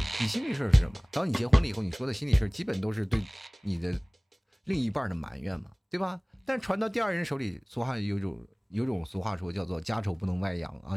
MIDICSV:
0, 0, Header, 1, 2, 480
1, 0, Start_track
1, 0, Tempo, 800213
1, 439, Time_signature, 4, 2, 24, 8
1, 5264, End_track
2, 0, Start_track
2, 0, Title_t, "Drums"
2, 84, Note_on_c, 9, 42, 56
2, 144, Note_off_c, 9, 42, 0
2, 204, Note_on_c, 9, 42, 74
2, 264, Note_off_c, 9, 42, 0
2, 325, Note_on_c, 9, 42, 41
2, 385, Note_off_c, 9, 42, 0
2, 438, Note_on_c, 9, 69, 71
2, 441, Note_on_c, 9, 36, 100
2, 444, Note_on_c, 9, 42, 115
2, 498, Note_off_c, 9, 69, 0
2, 501, Note_off_c, 9, 36, 0
2, 504, Note_off_c, 9, 42, 0
2, 569, Note_on_c, 9, 42, 49
2, 629, Note_off_c, 9, 42, 0
2, 680, Note_on_c, 9, 42, 70
2, 681, Note_on_c, 9, 69, 59
2, 740, Note_off_c, 9, 42, 0
2, 741, Note_off_c, 9, 69, 0
2, 801, Note_on_c, 9, 42, 54
2, 802, Note_on_c, 9, 69, 78
2, 808, Note_on_c, 9, 37, 62
2, 861, Note_off_c, 9, 42, 0
2, 862, Note_off_c, 9, 69, 0
2, 868, Note_off_c, 9, 37, 0
2, 919, Note_on_c, 9, 36, 106
2, 922, Note_on_c, 9, 42, 88
2, 924, Note_on_c, 9, 37, 107
2, 979, Note_off_c, 9, 36, 0
2, 982, Note_off_c, 9, 42, 0
2, 984, Note_off_c, 9, 37, 0
2, 1041, Note_on_c, 9, 42, 53
2, 1042, Note_on_c, 9, 69, 43
2, 1101, Note_off_c, 9, 42, 0
2, 1101, Note_off_c, 9, 69, 0
2, 1157, Note_on_c, 9, 42, 77
2, 1163, Note_on_c, 9, 69, 54
2, 1217, Note_off_c, 9, 42, 0
2, 1223, Note_off_c, 9, 69, 0
2, 1283, Note_on_c, 9, 42, 48
2, 1343, Note_off_c, 9, 42, 0
2, 1399, Note_on_c, 9, 36, 119
2, 1402, Note_on_c, 9, 42, 97
2, 1403, Note_on_c, 9, 69, 78
2, 1459, Note_off_c, 9, 36, 0
2, 1462, Note_off_c, 9, 42, 0
2, 1463, Note_off_c, 9, 69, 0
2, 1523, Note_on_c, 9, 42, 43
2, 1523, Note_on_c, 9, 69, 48
2, 1583, Note_off_c, 9, 42, 0
2, 1583, Note_off_c, 9, 69, 0
2, 1639, Note_on_c, 9, 42, 84
2, 1640, Note_on_c, 9, 69, 48
2, 1699, Note_off_c, 9, 42, 0
2, 1700, Note_off_c, 9, 69, 0
2, 1759, Note_on_c, 9, 69, 56
2, 1762, Note_on_c, 9, 42, 44
2, 1819, Note_off_c, 9, 69, 0
2, 1822, Note_off_c, 9, 42, 0
2, 1873, Note_on_c, 9, 42, 85
2, 1879, Note_on_c, 9, 36, 101
2, 1880, Note_on_c, 9, 37, 104
2, 1883, Note_on_c, 9, 74, 71
2, 1933, Note_off_c, 9, 42, 0
2, 1939, Note_off_c, 9, 36, 0
2, 1940, Note_off_c, 9, 37, 0
2, 1943, Note_off_c, 9, 74, 0
2, 2002, Note_on_c, 9, 42, 50
2, 2062, Note_off_c, 9, 42, 0
2, 2119, Note_on_c, 9, 42, 85
2, 2179, Note_off_c, 9, 42, 0
2, 2240, Note_on_c, 9, 42, 44
2, 2300, Note_off_c, 9, 42, 0
2, 2355, Note_on_c, 9, 42, 106
2, 2359, Note_on_c, 9, 36, 118
2, 2360, Note_on_c, 9, 69, 66
2, 2415, Note_off_c, 9, 42, 0
2, 2419, Note_off_c, 9, 36, 0
2, 2420, Note_off_c, 9, 69, 0
2, 2481, Note_on_c, 9, 42, 51
2, 2541, Note_off_c, 9, 42, 0
2, 2590, Note_on_c, 9, 42, 62
2, 2599, Note_on_c, 9, 69, 52
2, 2650, Note_off_c, 9, 42, 0
2, 2659, Note_off_c, 9, 69, 0
2, 2714, Note_on_c, 9, 42, 60
2, 2722, Note_on_c, 9, 69, 72
2, 2774, Note_off_c, 9, 42, 0
2, 2782, Note_off_c, 9, 69, 0
2, 2836, Note_on_c, 9, 42, 85
2, 2838, Note_on_c, 9, 36, 93
2, 2839, Note_on_c, 9, 37, 108
2, 2896, Note_off_c, 9, 42, 0
2, 2898, Note_off_c, 9, 36, 0
2, 2899, Note_off_c, 9, 37, 0
2, 2959, Note_on_c, 9, 42, 56
2, 2961, Note_on_c, 9, 69, 43
2, 3019, Note_off_c, 9, 42, 0
2, 3021, Note_off_c, 9, 69, 0
2, 3077, Note_on_c, 9, 42, 72
2, 3080, Note_on_c, 9, 69, 60
2, 3137, Note_off_c, 9, 42, 0
2, 3140, Note_off_c, 9, 69, 0
2, 3199, Note_on_c, 9, 42, 46
2, 3259, Note_off_c, 9, 42, 0
2, 3319, Note_on_c, 9, 36, 110
2, 3321, Note_on_c, 9, 69, 66
2, 3324, Note_on_c, 9, 42, 92
2, 3379, Note_off_c, 9, 36, 0
2, 3381, Note_off_c, 9, 69, 0
2, 3384, Note_off_c, 9, 42, 0
2, 3442, Note_on_c, 9, 42, 50
2, 3442, Note_on_c, 9, 69, 47
2, 3502, Note_off_c, 9, 42, 0
2, 3502, Note_off_c, 9, 69, 0
2, 3555, Note_on_c, 9, 42, 76
2, 3558, Note_on_c, 9, 69, 41
2, 3615, Note_off_c, 9, 42, 0
2, 3618, Note_off_c, 9, 69, 0
2, 3678, Note_on_c, 9, 69, 55
2, 3684, Note_on_c, 9, 42, 40
2, 3738, Note_off_c, 9, 69, 0
2, 3744, Note_off_c, 9, 42, 0
2, 3800, Note_on_c, 9, 36, 84
2, 3800, Note_on_c, 9, 48, 54
2, 3801, Note_on_c, 9, 74, 68
2, 3860, Note_off_c, 9, 36, 0
2, 3860, Note_off_c, 9, 48, 0
2, 3861, Note_off_c, 9, 74, 0
2, 3924, Note_on_c, 9, 47, 53
2, 3984, Note_off_c, 9, 47, 0
2, 4041, Note_on_c, 9, 45, 76
2, 4101, Note_off_c, 9, 45, 0
2, 4163, Note_on_c, 9, 43, 82
2, 4223, Note_off_c, 9, 43, 0
2, 5264, End_track
0, 0, End_of_file